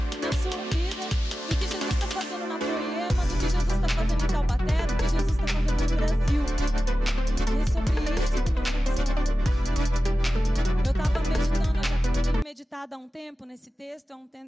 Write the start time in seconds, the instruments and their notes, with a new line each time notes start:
Already playing: sub bass D1, supersaw synth A3 D4 F#4 C5 D5, riser
0.12 snare, closed hi-hat
0.22 sub bass D1, supersaw synth A3 D4 F#4 C5 D5, closed hi-hat
0.32 kick, snare, closed hi-hat
0.42 closed hi-hat
0.52 snare, closed hi-hat
0.71 kick, snare, closed hi-hat
0.91 snare, closed hi-hat
1.02 closed hi-hat
1.11 kick, snare, closed hi-hat
1.31 snare, closed hi-hat
1.51 sub bass D1, supersaw synth A3 D4 F#4 C5 D5, kick, snare, closed hi-hat
1.61 snare
1.71 snare, closed hi-hat
1.81 sub bass D1, supersaw synth A3 D4 F#4 C5 D5, snare, closed hi-hat
1.91 kick, snare, closed hi-hat
2.01 snare, closed hi-hat
2.11 snare, closed hi-hat
2.21 snare
2.30 swell
2.61 supersaw synth A3 D4 F#4 C5 D5
3.10 sub bass E1, supersaw synth G3 D4 E4 B4 D5, synth pluck B3 B4, kick, closed hi-hat, crash, impact
3.30 closed hi-hat
3.40 sub bass E1, supersaw synth G3 D4 E4 B4 D5, closed hi-hat
3.50 closed hi-hat
3.60 closed hi-hat
3.69 synth pluck G3 G4, closed hi-hat
3.89 clap, closed hi-hat
4.00 synth pluck A3 A4
4.09 closed hi-hat
4.20 sub bass E1, supersaw synth G3 D4 E4 B4 D5, closed hi-hat
4.29 synth pluck F#3 F#4, closed hi-hat
4.49 kick, closed hi-hat
4.59 synth pluck F#3 F#4
4.69 sub bass E1, supersaw synth G3 D4 E4 B4 D5, kick, closed hi-hat
4.79 cross-stick
4.89 synth pluck B3 B4, closed hi-hat
4.99 sub bass E1, supersaw synth G3 D4 E4 B4 D5, cross-stick, closed hi-hat
5.09 closed hi-hat
5.19 synth pluck G3 G4, closed hi-hat
5.29 kick, closed hi-hat
5.39 synth pluck G3 G4
5.48 clap, closed hi-hat
5.68 synth pluck B3 B4, closed hi-hat
5.79 sub bass E1, supersaw synth G3 D4 E4 B4 D5, closed hi-hat
5.88 closed hi-hat
5.98 synth pluck A3 A4
6.08 closed hi-hat
6.28 sub bass D1, supersaw synth A3 D4 F#4 C5 D5, synth pluck D4 D5, kick, closed hi-hat
6.48 closed hi-hat
6.58 sub bass D1, supersaw synth A3 D4 F#4 C5 D5, closed hi-hat
6.67 closed hi-hat
6.78 closed hi-hat
6.87 synth pluck B3 B4, closed hi-hat
7.07 clap, closed hi-hat
7.18 synth pluck C4 C5
7.27 closed hi-hat
7.37 sub bass D1, supersaw synth A3 D4 F#4 C5 D5, closed hi-hat
7.47 synth pluck A3 A4, closed hi-hat
7.67 kick, closed hi-hat
7.77 synth pluck A3 A4
7.87 sub bass D1, supersaw synth A3 D4 F#4 C5 D5, kick, closed hi-hat
7.97 cross-stick
8.06 synth pluck D4 D5, closed hi-hat
8.17 sub bass D1, supersaw synth A3 D4 F#4 C5 D5, cross-stick, closed hi-hat
8.26 closed hi-hat
8.37 synth pluck B3 B4, closed hi-hat
8.46 kick, closed hi-hat
8.57 synth pluck B3 B4
8.66 clap, closed hi-hat
8.86 synth pluck C4 C5, closed hi-hat
8.96 sub bass D1, supersaw synth A3 D4 F#4 C5 D5, closed hi-hat
9.06 closed hi-hat
9.17 synth pluck D4 D5
9.26 closed hi-hat
9.46 sub bass E1, supersaw synth G3 D4 E4 B4 D5, synth pluck B3 B4, kick, closed hi-hat
9.66 closed hi-hat
9.76 sub bass E1, supersaw synth G3 D4 E4 B4 D5, closed hi-hat
9.85 closed hi-hat
9.96 closed hi-hat
10.05 synth pluck G3 G4, closed hi-hat
10.25 clap, closed hi-hat
10.35 synth pluck A3 A4
10.45 closed hi-hat
10.55 sub bass E1, supersaw synth G3 D4 E4 B4 D5, closed hi-hat
10.65 synth pluck F#3 F#4, closed hi-hat
10.85 kick, closed hi-hat
10.95 synth pluck F#3 F#4
11.05 sub bass E1, supersaw synth G3 D4 E4 B4 D5, kick, closed hi-hat
11.15 cross-stick
11.25 synth pluck B3 B4, closed hi-hat
11.35 sub bass E1, supersaw synth G3 D4 E4 B4 D5, cross-stick, closed hi-hat
11.45 closed hi-hat
11.55 synth pluck G3 G4, closed hi-hat
11.64 kick, closed hi-hat
11.75 synth pluck G3 G4
11.84 clap, closed hi-hat
12.04 synth pluck B3 B4, closed hi-hat
12.14 sub bass E1, supersaw synth G3 D4 E4 B4 D5, closed hi-hat
12.24 closed hi-hat
12.34 synth pluck A3 A4